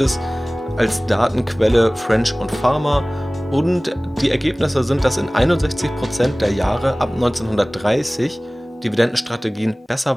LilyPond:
<<
  \new Staff \with { instrumentName = "Clean electric guitar" } { \time 4/4 \key e \major \tempo 4 = 73 <e b fis' gis'>2 <e b fis' gis'>4 <e b fis' gis'>8 <fis cis' e' a'>8~ | <fis cis' e' a'>2 <fis cis' e' a'>4 <fis cis' e' a'>4 | <e b fis' gis'>1 | }
  \new Staff \with { instrumentName = "Fingered electric bass" } { \clef bass \time 4/4 \key e \major e,,8. gis,,16 fis,,8 fis,,4 gis,,4 fis,,8~ | fis,,8. e,,16 gis,,8 fis,,4 fis,,8 gis,,8 dis,,8 | e,,1 | }
  \new DrumStaff \with { instrumentName = "Drums" } \drummode { \time 4/4 <hh bd>8 hh8 <hh sn>8 hh8 <hh bd>8 hh8 <hh sn>8 <hh bd>8 | hh8 hh8 <hh sn>8 hh8 <hh bd>8 <hh bd>16 bd16 r16 sn16 sn16 sn16 | <bd cymr>4 r4 r4 r4 | }
>>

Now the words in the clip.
es als Datenquelle French und Pharma und die Ergebnisse sind, dass in 61% der Jahre ab 1930 Dividendenstrategien besser